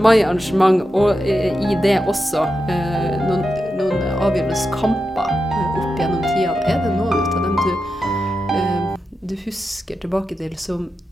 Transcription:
0.00 0.47 C1 soft
0.00 0.47 C2 soft
0.00 0.41 C4 soft
0.00 0.41 D#4 soft
0.00 0.44 C5 soft
0.45 0.94 G3 soft
0.45 0.95 C4 soft
0.45 0.95 D#4 soft
0.96 1.48 C2 soft
0.96 1.31 C5 medium
1.29 1.66 D#5 medium
1.50 2.43 C4 soft
1.50 2.43 D#4 soft
1.64 1.99 G#5 medium
1.97 2.34 G5 medium
2.34 2.46 F5 medium
2.44 2.94 D2 medium
2.44 2.69 G5 medium
2.69 2.95 G#5 medium
2.95 3.88 B3 soft
2.95 3.88 G4 soft
2.95 3.21 G5 medium
3.20 3.45 F5 medium
3.43 3.79 D#5 medium
3.79 3.91 D5 medium
3.91 4.38 C2 medium
3.91 4.22 C5 medium
4.20 4.53 D#5 medium
4.38 5.26 C4 soft
4.38 5.26 G4 medium
4.52 4.84 G#5 medium
4.84 5.18 G5 medium
5.17 5.30 F5 medium
5.29 5.76 D#2 medium
5.29 5.52 G5 medium
5.51 5.76 A#5 medium
5.75 6.64 C4 soft
5.75 6.64 G4 medium
5.75 6.00 G#5 medium
6.00 6.23 G5 medium
6.23 6.56 F5 loud
6.55 6.67 D#5 medium
6.65 7.12 F2 medium
6.65 7.12 F5 medium
7.12 8.00 D4 medium
7.12 8.00 G#4 medium
7.12 7.59 D6 loud
7.58 8.03 C6 loud
8.02 8.50 G2 medium
8.02 8.50 B5 loud
8.49 8.96 D4 medium
8.49 8.96 G4 soft
8.49 8.96 G5 loud

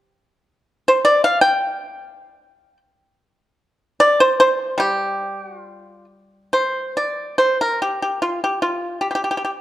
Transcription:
0.88 1.04 C5 medium
1.05 1.22 D5 medium
1.24 1.41 F5 medium
1.41 2.77 G5 loud
4.00 4.19 D5 loud
4.20 4.39 C5 loud
4.40 4.78 C5 loud
4.78 7.34 G3 medium
4.78 5.44 G4 medium
5.44 5.59 F#4 medium
5.59 6.04 F4 medium
6.53 6.91 C5 medium
6.97 7.35 D5 medium
7.38 7.57 C5 medium
7.61 7.78 A#4 medium
7.82 7.99 G4 medium
8.02 8.19 G4 medium
8.22 8.39 F4 medium
8.44 8.60 G4 medium
8.62 8.98 F4 medium
9.01 9.07 G4 medium
9.11 9.14 G4 soft
9.15 9.21 G4 medium
9.24 9.29 G4 soft
9.31 9.36 G4 medium
9.37 9.43 G4 soft
9.45 9.50 G4 soft

